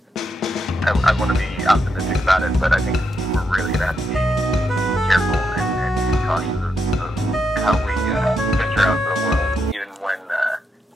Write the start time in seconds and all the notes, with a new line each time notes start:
0.16 snare
0.42 snare
0.55 snare
0.68 floor tom
0.82 floor tom
0.95 B1, kick, crash
1.18 F#3 B3 D#4 F#4, closed hi-hat
1.35 D#2, kick, cross-stick, closed hi-hat
1.58 F#3 B3 D#4 F#4, closed hi-hat
1.75 F#1, kick, closed hi-hat
1.98 F#3 B3 D#4 F#4, closed hi-hat
2.15 C#2, muted clean electric guitar stroke, kick, cross-stick, closed hi-hat
2.38 F#3 B3 D#4 F#4, open hi-hat
2.54 B1, kick, closed hi-hat
2.77 F#3 B3 D#4 F#4, closed hi-hat
2.94 G#1, kick, cross-stick, closed hi-hat
3.18 F#3 B3 D#4 F#4, closed hi-hat
3.34 F#1, muted clean electric guitar stroke, kick, closed hi-hat
3.57 F#3 B3 D#4 F#4, closed hi-hat
3.74 D#2, muted clean electric guitar stroke, kick, cross-stick, closed hi-hat
3.97 A1 F#3 B3 D#4 F#4, closed hi-hat
4.13 B1 D#5
4.37 F#3 B3 D#4 F#4, closed hi-hat
4.42 D#5
4.53 G#1, kick, cross-stick
4.69 B4
4.76 F#3 B3 D#4 F#4, closed hi-hat
4.93 F#1 A4
5.16 F#3 B3 D#4 F#4 G#4, closed hi-hat
5.33 A1, kick, cross-stick
5.56 A1 F#3 B3 D#4 F#4, closed hi-hat
5.73 B1
5.96 F#3 B3 D#4 F#4, closed hi-hat
6.13 G#1, kick, cross-stick
6.36 F#3 B3 D#4 F#4, closed hi-hat
6.54 F#1
6.76 F#3 B3 D#4 F#4, closed hi-hat
6.93 A1, kick, cross-stick
7.16 G#1 F#3 B3 D#4 F#4, closed hi-hat
7.33 A1 D#5
7.56 A3 C#4 E4 A4, closed hi-hat
7.60 D#5
7.73 C#2, kick, cross-stick
7.88 B4
7.96 A3 C#4 E4 A4, closed hi-hat
8.13 B1 A4
8.36 A1 A3 C#4 E4 A4 C#5, closed hi-hat
8.53 G#1, kick, cross-stick
8.76 G#1 A3 C#4 E4 A4 C#5, closed hi-hat
8.93 A1
9.16 A3 C#4 E4 A4, closed hi-hat
9.32 C#2, kick, cross-stick
9.56 A3 C#4 E4 A4, closed hi-hat